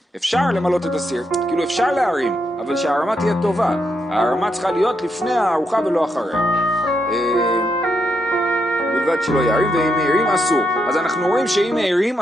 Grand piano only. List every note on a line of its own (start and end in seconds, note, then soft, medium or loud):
0.33 3.15 F2 soft
0.83 1.59 C#4 soft
1.31 2.05 F4 soft
1.77 2.24 F#4 soft
2.23 2.99 F4 soft
2.70 3.18 C#4 soft
3.17 6.28 F2 soft
3.68 4.49 D#4 soft
4.18 5.01 F#4 soft
4.69 5.23 A4 soft
5.21 6.12 F#4 soft
5.77 6.33 D#4 soft
6.33 9.25 A#1 soft
6.83 7.64 C#4 soft
7.33 8.12 F4 soft
7.83 8.32 F#4 soft
8.31 9.10 F4 soft
8.80 9.29 C#4 soft
9.27 11.86 D#2 soft
9.77 10.55 D#4 soft
10.26 11.04 F#4 soft
10.76 11.24 G#4 soft
11.25 11.86 F#4 soft
11.72 11.86 D#4 soft